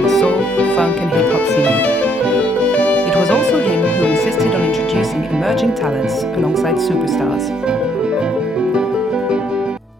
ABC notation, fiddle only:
X:1
M:6/8
L:1/8
Q:3/8=110
K:Am
V:1 name="Fiddle"
G A B G2 z | B A c e d c | B2 B d2 d | c B A c A2 |
A4 z2 | z6 | z6 | z6 |
z6 |]